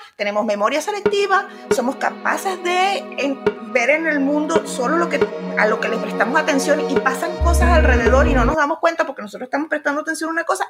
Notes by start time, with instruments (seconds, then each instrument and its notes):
0.40 string section G#3 B3 F#4, synth texture D#5
1.06 cross-stick
1.71 cross-stick
3.47 cross-stick
3.90 string section F#3 C#4 E4 A#4
4.56 cross-stick
5.21 cross-stick
5.64 string section F#4
6.96 cross-stick
7.40 sub bass C#2, string section B2 C#3 D#4 F4
7.62 clean electric guitar B3
8.05 sub bass C#2, cross-stick
8.27 sub bass G#1